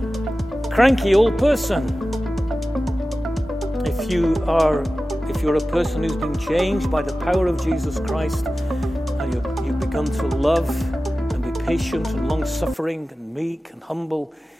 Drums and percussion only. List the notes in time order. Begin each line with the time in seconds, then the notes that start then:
0.14 closed hi-hat
0.39 kick, closed hi-hat
0.64 closed hi-hat
0.89 kick, closed hi-hat
1.14 closed hi-hat
1.39 kick, closed hi-hat
1.63 closed hi-hat
1.88 kick, closed hi-hat
2.13 closed hi-hat
2.38 kick, closed hi-hat
2.62 closed hi-hat
2.87 kick, closed hi-hat
3.12 closed hi-hat
3.36 kick, closed hi-hat
3.61 closed hi-hat
3.86 kick, closed hi-hat
4.10 closed hi-hat
4.35 kick, closed hi-hat
4.60 closed hi-hat
4.85 kick, closed hi-hat
5.10 closed hi-hat
5.34 kick, closed hi-hat
5.60 closed hi-hat
5.84 kick, closed hi-hat
6.09 closed hi-hat
6.34 kick, closed hi-hat
6.59 closed hi-hat
6.84 kick, closed hi-hat
7.09 closed hi-hat
7.34 kick, closed hi-hat
7.59 closed hi-hat
7.83 kick, closed hi-hat
8.08 closed hi-hat
8.33 kick, closed hi-hat
8.58 closed hi-hat
8.83 kick, closed hi-hat
9.07 closed hi-hat
9.32 kick, closed hi-hat
9.57 closed hi-hat
9.82 kick, closed hi-hat
10.06 closed hi-hat
10.31 kick, closed hi-hat
10.43 closed hi-hat
10.56 closed hi-hat
10.80 kick, closed hi-hat
11.05 closed hi-hat
11.30 kick, closed hi-hat
11.55 closed hi-hat
11.80 kick, closed hi-hat
12.05 closed hi-hat
12.30 kick, closed hi-hat
12.55 closed hi-hat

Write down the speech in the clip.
cranky old person. If you are if you're a person who's been changed by the power of Jesus Christ and you have begun to love and be patient and long suffering and meek and humble,